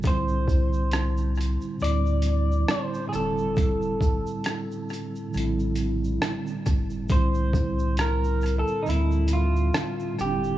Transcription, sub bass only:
X:1
M:4/4
L:1/16
Q:"Swing 16ths" 1/4=68
K:Dm
V:1 name="Sub bass" clef=bass
C,,6- C,, z D,,4 z2 F,,,2 | F,,,2 G,,, z4 z B,,,4 z2 G,,,2 | C,,6- C,, z D,,4 z2 F,,,2 |]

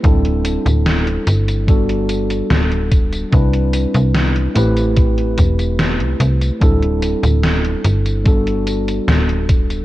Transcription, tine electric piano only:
X:1
M:4/4
L:1/8
Q:1/4=73
K:G
V:1 name="Tine electric piano"
[G,CDEA]4 [G,B,DFA]4 | [G,CDEB]3 [A,CEGB]4- [A,CEGB] | [G,CDEA]4 [G,B,DFA]4 |]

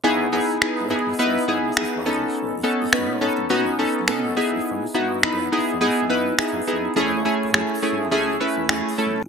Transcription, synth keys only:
X:1
M:4/4
L:1/8
Q:1/4=104
K:E
V:1 name="Synth keys"
[B,DEG] [B,DEG] [B,DEG] [B,DEG] [B,DEB] [B,DEG] [B,DEG] [B,CDA]- | [B,CDA] [B,CDA] [B,CDB] [B,CDA] [B,CDF] [B,CDA] [B,CDA] [B,DEG]- | [B,DEG] [B,DEF] [B,DEB] [B,DEG] [B,DEG] [B,DEB] [B,DEG] [B,DEG] | [A,CEG] [A,CEG] [A,CEG] [A,CEG] [A,CEG] [A,CEB] [A,CEG] [A,CEA] |]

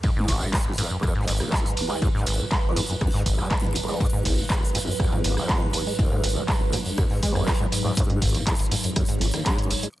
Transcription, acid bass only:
X:1
M:4/4
L:1/16
Q:1/4=121
K:G#m
V:1 name="Acid bass" clef=bass
G,, G,, G,,, B,, G, G,,, G,, F,, F,, G,, G,,, D, G, G,, G,,, G, | G,, G,, G,,, B,, G, G,,, G,, F,, F,, G,, G,,, D, G, G,, G,,, G, | G,, G,, G,,, B,, G, G,,, G,, F,, F,, G,, G,,, D, G, G,, G,,, G, | G,, G,, G,,, B,, G, G,,, G,, F,, F,, G,, G, F,, G, G,, G,, G,, |
G,, G,, G,,, B,, G, G,,, G,, F,, F,, G,, G,,, D, G, G,, G,,, G, |]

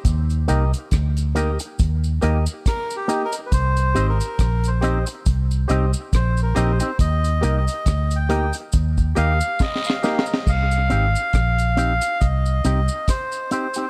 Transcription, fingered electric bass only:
X:1
M:4/4
L:1/16
Q:"Swing 16ths" 1/4=69
K:Cm
V:1 name="Fingered electric bass" clef=bass
E,,2 C,, z D,,3 z E,,2 E,, z4 z | C,,2 A,,, z B,,,3 z C,,2 C,, z B,,,2 B,,, z | E,,2 C,, z D,,3 z E,,2 E,, z4 z | C,,2 A,,, z B,,,3 z C,,2 C,, z4 z |]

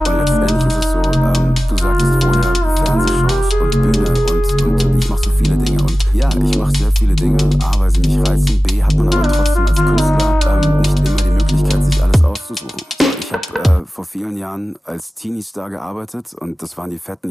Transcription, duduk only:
X:1
M:4/4
L:1/16
Q:"Swing 16ths" 1/4=139
K:Gphr
V:1 name="Duduk"
D4 E8- E2 z2 | F4 F2 F2 E3 F3 G2 | A2 A2 A8- A2 z2 | z16 |
z16 | z4 F D3 F2 F2 E4 | D4 z12 | z16 |]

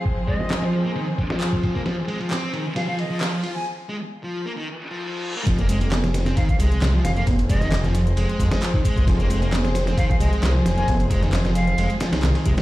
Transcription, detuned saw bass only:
X:1
M:4/4
L:1/16
Q:1/4=133
K:Fm
V:1 name="Detuned saw bass" clef=bass
z16 | z16 | z16 | F,,,8 z2 C,, C,, C,,2 F,,,2 |
F,,,8 F,,, z F,, z4 C,, | F,,,8 z2 C,, C,, C,,2 F,,,2 | F,,,8 F,,, z2 C,, C,, z C,, z |]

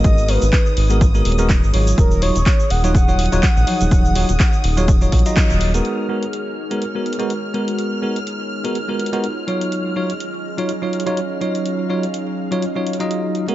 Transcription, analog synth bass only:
X:1
M:4/4
L:1/16
Q:"Swing 16ths" 1/4=124
K:G#dor
V:1 name="Analog synth bass" clef=bass
G,,,3 G,,, z2 G,,,4 D,,,3 G,,, G,,,2 | D,,,3 D,,, z2 D,,,4- D,,, D,,, z A,,, z D,,, | D,,,3 D,,, z2 D,,,4 A,,, z2 D,,,3 | z16 |
z16 | z16 | z16 |]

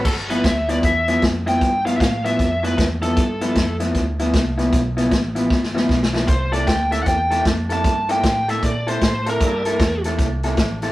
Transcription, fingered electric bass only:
X:1
M:4/4
L:1/8
Q:"Swing" 1/4=154
K:Gmix
V:1 name="Fingered electric bass" clef=bass
G,,,2 D,,2 E,,2 F,,2 | G,,2 A,,2 F,,2 E,,2 | G,,2 F,,2 D,,2 C,,2 | B,,,2 A,,,2 G,,,2 B,,,2 |
C,,2 D,,2 E,,2 F,,2 | G,,2 A,,2 _B,,2 A,,2 | G,,2 E,,2 C,,2 A,,,2 |]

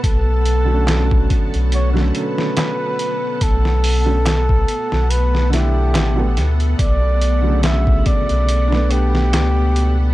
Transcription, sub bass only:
X:1
M:4/4
L:1/16
Q:"Swing 16ths" 1/4=71
K:Bm
V:1 name="Sub bass" clef=bass
B,,,6 z B,,,3 z6 | B,,,6 z B,,,4- B,,, A,,,2 D,,2 | B,,,6 z B,,,4- B,,, C,,4 |]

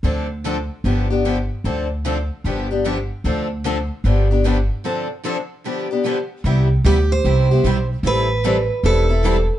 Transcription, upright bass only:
X:1
M:4/4
L:1/8
Q:"Swing" 1/4=150
K:C
V:1 name="Upright bass" clef=bass
D,,4 G,,,4 | D,,4 G,,,4 | D,,4 G,,,4 | z8 |
C,,2 D,,2 C,,2 B,,,2 | A,,,4 E,,,4 |]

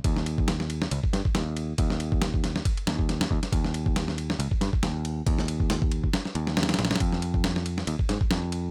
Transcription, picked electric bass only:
X:1
M:4/4
L:1/8
Q:"Swing 16ths" 1/4=138
K:Ebmix
V:1 name="Picked electric bass" clef=bass
E,,4 D,, G,, E,,2 | E,,4 z E,,2 E,, | E,,4 D,, G,, E,,2 | E,,4 z E,,2 B,,, |
F,,4 E,, A,, F,,2 |]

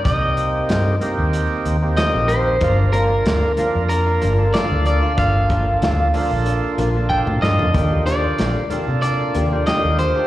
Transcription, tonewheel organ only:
X:1
M:4/4
L:1/16
Q:"Swing 16ths" 1/4=94
K:Gm
V:1 name="Tonewheel organ"
[B,CEG]6 [B,CEG]4- [B,CEG] [B,CEG]4- [B,CEG] | [B,DFB]6 [B,DFB]4- [B,DFB] [B,DFA]4- [B,DFA] | [B,DFA]6 [B,DFA]4- [B,DFA] [B,DFA]4- [B,DFA] | [D,B,FG]6 [B,DFA]4- [B,DFA] [D,B,FG]4- [D,B,FG] |]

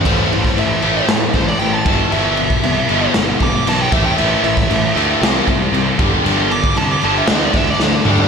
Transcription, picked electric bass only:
X:1
M:4/4
L:1/8
Q:1/4=116
K:Am
V:1 name="Picked electric bass" clef=bass
A,,, A,,, A,,, A,,, A,, A,,, A,,, G,,, | G,,,2 C,, G,,, G,,, G,,, B,,, A,,, | A,,, A,,, A,,, D,, C,, C,, C,, G,,, | G,,,2 C,, G,,, D,, D,, D,, D,, |]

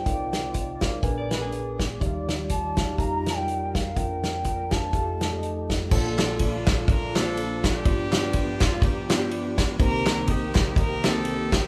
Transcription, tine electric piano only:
X:1
M:4/4
L:1/16
Q:"Swing" 1/4=123
K:Bb
V:1 name="Tine electric piano"
[EBdf]4 z2 [EBdf]2 [DB_c_a]2 z [_D=DBca]3 z2 | [EGd=ef]4 z2 [_EGdf]2 [EGBf]2 z [EGBd]3 z2 | [_D=DFBf]4 z2 [DFBf]2 [EGAf]2 z [EGAde]3 z2 | [B,DFA_d=d]4- [B,DFA_d=d] z4 z [B,CDFAc]4 z2 |
[B,=B,DFGd]4- [_B,=B,DFGd] z4 z [B,DFGd]4 z2 | [B,CEGc]4- [B,CEGc] z4 z [B,CEGc]4 z2 |]
V:2 name="Tine electric piano" clef=bass
[C,,C,]8 [B,,,B,,]8 | [E,,E,]8 F,,8 | F,,8 F,,8 | [B,,,B,,]16 |
G,,16 | [C,,C,]16 |]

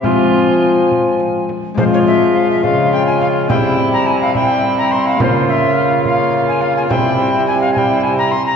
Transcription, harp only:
X:1
M:6/8
L:1/8
Q:3/8=70
K:Fm
V:1 name="Harp"
[A,CF]6 | [A,CF]6 | [C=E]6 | [B,F]6 |
[=Ec]6 |]
V:2 name="Harp" clef=bass
F,6 | F,3 D,3 | C,6 | D,6 |
C,6 |]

